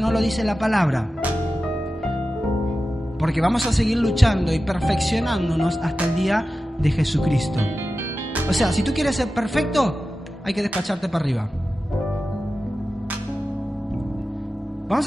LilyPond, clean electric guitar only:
\new Staff \with { instrumentName = "Clean electric guitar" } { \time 6/8 \key f \minor \tempo 4. = 51 r2. | r2. | r2. | r8 <g ees'>16 <aes f'>16 <bes g'>16 <c' aes'>16 g'16 <c' a'>4~ <c' a'>16 |
\key bes \major r2. | r2. | }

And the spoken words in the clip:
no lo dice la palabra. Porque vamos a seguir luchando y perfeccionándonos hasta el día de Jesucristo. O sea, si tú quieres ser perfecto, hay que despacharte para arriba. Vamos